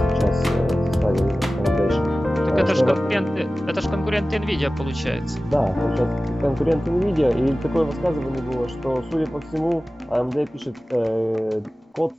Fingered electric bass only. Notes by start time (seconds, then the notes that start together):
Already playing: F1
0.69 F1
1.18 C2
1.66 D2
1.90 D#2
2.26 D#2
2.62 G2
3.83 D#2
4.56 D#2
5.05 A#1
5.52 A1
5.77 A#1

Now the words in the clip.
сейчас э, в составе Linux Foundation. Ну, так это же конкуренты, это ж конкуренты NVIDIA получается. Да, получается конкурент NVIDIA. И такое высказывание было, что, судя по всему, AMD пишет э, код